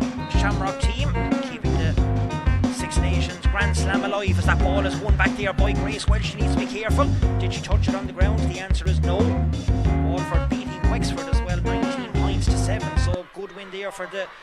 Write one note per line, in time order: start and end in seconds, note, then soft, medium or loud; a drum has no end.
0.01 muted hollow-body jazz guitar stroke soft
0.01 snare loud
0.01 closed hi-hat medium
0.01 muted conga soft
0.17 0.31 D#4 medium
0.17 muted fingered electric bass stroke soft
0.17 muted hollow-body jazz guitar stroke soft
0.17 muted conga soft
0.17 high conga medium
0.34 0.60 A#1 medium
0.34 0.47 F#3 medium
0.34 0.47 C#4 medium
0.34 0.44 D#4 medium
0.34 0.47 F4 medium
0.34 0.47 G#4 medium
0.34 kick medium
0.34 closed hi-hat medium
0.34 low conga medium
0.51 0.64 F#3 soft
0.51 0.64 C#4 soft
0.51 0.63 F4 medium
0.51 0.63 G#4 medium
0.51 snare soft
0.51 closed hi-hat medium
0.51 high conga medium
0.66 0.80 C#4 medium
0.66 muted hollow-body jazz guitar stroke soft
0.66 closed hi-hat medium
0.66 muted conga soft
0.82 0.92 A#3 medium
0.82 muted fingered electric bass stroke soft
0.82 muted hollow-body jazz guitar stroke soft
0.82 kick loud
0.99 1.24 A#1 medium
0.99 closed hi-hat medium
0.99 high conga medium
1.14 1.31 F#3 medium
1.14 1.28 A#3 loud
1.14 1.31 C#4 medium
1.14 1.31 F4 medium
1.14 1.32 A#4 medium
1.31 1.58 C#4 medium
1.31 muted hollow-body jazz guitar stroke soft
1.31 snare loud
1.31 closed hi-hat medium
1.49 muted hollow-body jazz guitar stroke soft
1.49 muted conga soft
1.64 1.77 C#2 medium
1.64 1.85 F#3 medium
1.64 1.81 C#4 medium
1.64 1.80 F4 medium
1.64 1.80 G#4 medium
1.64 open hi-hat medium
1.64 low conga medium
1.80 1.93 G1 medium
1.80 muted hollow-body jazz guitar stroke soft
1.84 high conga medium
1.84 low conga medium
1.97 2.23 G#1 medium
1.97 2.28 F#3 medium
1.97 2.28 C4 loud
1.97 2.29 F4 medium
1.97 2.29 A#4 loud
1.97 kick loud
1.97 closed hi-hat medium
2.15 snare soft
2.15 muted conga soft
2.30 2.43 D#4 medium
2.30 closed hi-hat medium
2.30 high conga medium
2.46 2.60 F#1 loud
2.46 2.56 C4 medium
2.46 muted hollow-body jazz guitar stroke medium
2.46 kick medium
2.46 snare soft
2.64 muted hollow-body jazz guitar stroke soft
2.64 snare loud
2.64 closed hi-hat medium
2.79 2.93 D#4 medium
2.79 muted fingered electric bass stroke medium
2.79 muted hollow-body jazz guitar stroke medium
2.79 high conga medium
2.96 3.22 D#2 medium
2.96 3.08 F#3 medium
2.96 3.09 C4 medium
2.96 3.06 D#4 medium
2.96 3.09 F4 medium
2.96 3.09 A#4 medium
2.96 kick medium
2.96 closed hi-hat medium
2.96 low conga medium
3.12 3.25 F#3 soft
3.12 3.25 C4 soft
3.12 3.25 F4 medium
3.12 3.25 C5 medium
3.12 snare soft
3.12 closed hi-hat medium
3.12 high conga medium
3.28 muted hollow-body jazz guitar stroke soft
3.28 closed hi-hat medium
3.28 muted conga soft
3.44 3.58 C4 medium
3.44 muted hollow-body jazz guitar stroke soft
3.44 muted fingered electric bass stroke soft
3.44 kick loud
3.44 muted conga soft
3.60 3.87 D#2 medium
3.60 3.70 A#3 medium
3.60 closed hi-hat medium
3.60 high conga medium
3.77 3.92 F#3 medium
3.77 3.92 C4 medium
3.77 3.92 F4 medium
3.77 3.93 A#4 medium
3.77 closed hi-hat soft
3.93 4.10 F#3 medium
3.93 4.10 C4 loud
3.93 4.10 F4 loud
3.93 4.10 C5 medium
3.93 snare loud
3.93 closed hi-hat medium
3.93 muted conga soft
4.26 4.40 F#2 medium
4.26 muted hollow-body jazz guitar stroke soft
4.26 open hi-hat medium
4.26 low conga medium
4.43 4.60 D2 medium
4.43 4.56 F#3 medium
4.43 4.56 C4 medium
4.43 4.56 F4 medium
4.43 4.56 A#4 medium
4.43 high conga medium
4.43 low conga medium
4.60 4.85 D#2 loud
4.60 4.90 F#3 medium
4.60 4.90 C#4 medium
4.60 4.91 F4 medium
4.60 4.90 G#4 medium
4.60 kick loud
4.60 closed hi-hat medium
4.60 muted conga soft
4.77 snare soft
4.93 closed hi-hat medium
4.93 high conga medium
5.09 5.22 C#2 medium
5.09 muted hollow-body jazz guitar stroke soft
5.09 kick loud
5.09 snare soft
5.25 muted hollow-body jazz guitar stroke soft
5.25 snare loud
5.25 closed hi-hat loud
5.25 muted conga soft
5.42 muted fingered electric bass stroke medium
5.42 muted hollow-body jazz guitar stroke soft
5.42 high conga medium
5.58 5.84 A#1 medium
5.58 5.71 F#3 medium
5.58 5.71 C#4 medium
5.58 5.71 F4 medium
5.58 5.72 G#4 medium
5.58 kick medium
5.58 closed hi-hat medium
5.58 low conga medium
5.75 5.88 F#3 medium
5.75 5.88 C#4 medium
5.75 5.88 F4 medium
5.75 5.87 G#4 medium
5.75 snare soft
5.75 closed hi-hat medium
5.75 high conga medium
5.91 muted hollow-body jazz guitar stroke soft
5.91 muted fingered electric bass stroke soft
5.91 closed hi-hat medium
5.91 muted conga soft
6.07 6.21 A#1 medium
6.07 muted hollow-body jazz guitar stroke soft
6.07 kick medium
6.24 closed hi-hat medium
6.24 high conga medium
6.40 6.53 C#2 medium
6.40 6.55 F#3 medium
6.40 6.55 C#4 medium
6.40 6.56 F4 medium
6.40 6.56 A#4 medium
6.40 closed hi-hat soft
6.56 muted hollow-body jazz guitar stroke medium
6.56 snare loud
6.56 closed hi-hat medium
6.73 muted hollow-body jazz guitar stroke soft
6.89 7.02 D#2 medium
6.89 7.05 F#3 medium
6.89 7.05 C#4 medium
6.89 7.06 F4 medium
6.89 7.06 G#4 medium
6.89 open hi-hat medium
6.89 low conga medium
7.05 7.18 G1 medium
7.05 muted hollow-body jazz guitar stroke medium
7.05 high conga medium
7.05 low conga medium
7.22 7.48 G#1 loud
7.22 7.53 F#3 loud
7.22 7.53 C4 medium
7.22 7.53 F4 medium
7.22 7.53 A#4 loud
7.22 kick loud
7.22 closed hi-hat medium
7.22 muted conga soft
7.55 closed hi-hat medium
7.55 high conga medium
7.71 7.84 F#1 loud
7.71 muted hollow-body jazz guitar stroke medium
7.71 kick loud
7.71 snare soft
7.87 muted hollow-body jazz guitar stroke soft
7.87 snare loud
7.87 closed hi-hat medium
7.87 muted conga soft
8.04 muted fingered electric bass stroke soft
8.04 muted hollow-body jazz guitar stroke soft
8.04 muted conga soft
8.21 8.47 D#2 medium
8.21 8.34 F#3 medium
8.21 8.34 C4 medium
8.21 8.34 F4 medium
8.21 8.34 A#4 medium
8.21 kick loud
8.21 closed hi-hat medium
8.21 low conga medium
8.38 8.51 F#3 soft
8.38 8.51 C4 medium
8.38 8.51 F4 medium
8.38 8.51 C5 medium
8.38 snare soft
8.38 closed hi-hat medium
8.38 high conga medium
8.54 muted hollow-body jazz guitar stroke soft
8.54 closed hi-hat medium
8.70 muted fingered electric bass stroke soft
8.70 muted hollow-body jazz guitar stroke soft
8.70 kick medium
8.70 muted conga soft
8.86 9.12 D#2 medium
8.86 closed hi-hat medium
8.86 high conga medium
9.03 9.19 F#3 medium
9.03 9.19 C4 medium
9.03 9.19 F4 medium
9.03 9.19 A#4 medium
9.03 closed hi-hat soft
9.20 9.32 F#2 medium
9.20 9.40 F#3 medium
9.20 9.40 C4 medium
9.20 9.41 F4 medium
9.20 9.41 C5 loud
9.20 snare loud
9.20 closed hi-hat medium
9.20 muted conga soft
9.36 9.49 D#2 medium
9.53 muted hollow-body jazz guitar stroke soft
9.53 open hi-hat medium
9.53 low conga medium
9.68 9.81 G#1 medium
9.68 9.82 F#3 soft
9.68 9.82 C4 medium
9.68 9.81 F4 medium
9.68 9.81 A#4 medium
9.68 kick medium
9.68 high conga medium
9.68 low conga medium
9.85 10.10 D#2 loud
9.85 10.16 F#3 medium
9.85 10.16 C#4 medium
9.85 10.16 F4 loud
9.85 10.16 G#4 loud
9.85 kick loud
9.85 closed hi-hat medium
9.85 muted conga soft
10.01 muted conga soft
10.17 10.31 D#4 medium
10.17 closed hi-hat medium
10.17 high conga medium
10.34 10.47 C#2 loud
10.34 10.44 C#4 medium
10.34 muted hollow-body jazz guitar stroke soft
10.34 kick loud
10.34 snare soft
10.50 muted hollow-body jazz guitar stroke soft
10.50 snare loud
10.50 closed hi-hat medium
10.50 muted conga soft
10.66 10.81 D#4 medium
10.66 muted hollow-body jazz guitar stroke soft
10.66 muted fingered electric bass stroke soft
10.66 high conga medium
10.83 11.09 A#1 medium
10.83 10.96 F#3 medium
10.83 10.96 C#4 medium
10.83 10.94 D#4 medium
10.83 10.96 F4 medium
10.83 10.96 G#4 medium
10.83 kick medium
10.83 closed hi-hat medium
10.83 low conga medium
11.00 11.13 F#3 soft
11.00 11.13 C#4 medium
11.00 11.13 F4 medium
11.00 11.13 G#4 medium
11.00 snare soft
11.00 high conga medium
11.17 11.30 C#4 medium
11.17 muted hollow-body jazz guitar stroke soft
11.17 closed hi-hat medium
11.33 11.44 A#3 medium
11.33 muted fingered electric bass stroke soft
11.33 muted hollow-body jazz guitar stroke medium
11.33 kick loud
11.33 muted conga soft
11.49 11.74 A#1 medium
11.49 closed hi-hat medium
11.49 high conga medium
11.65 11.81 F#3 medium
11.65 11.79 A#3 loud
11.65 11.81 C#4 medium
11.65 11.81 F4 medium
11.65 11.81 A#4 medium
11.65 closed hi-hat soft
11.82 12.09 C#4 loud
11.82 muted hollow-body jazz guitar stroke soft
11.82 snare medium
11.82 closed hi-hat medium
11.82 muted conga soft
11.98 muted hollow-body jazz guitar stroke soft
11.98 muted conga soft
12.14 12.27 C#2 medium
12.14 12.30 F#3 medium
12.14 12.31 C#4 medium
12.14 12.30 F4 medium
12.14 12.30 G#4 medium
12.14 open hi-hat medium
12.14 low conga medium
12.31 12.44 G1 medium
12.31 muted hollow-body jazz guitar stroke medium
12.31 high conga medium
12.31 low conga medium
12.47 12.73 G#1 loud
12.47 12.78 F#3 medium
12.47 12.78 C4 loud
12.47 12.78 F4 loud
12.47 12.78 A#4 medium
12.47 kick loud
12.47 closed hi-hat medium
12.47 muted conga soft
12.80 12.94 D#4 loud
12.80 closed hi-hat medium
12.80 high conga medium
12.96 13.10 F#1 loud
12.96 13.06 C4 medium
12.96 muted hollow-body jazz guitar stroke soft
12.96 kick medium
12.96 snare soft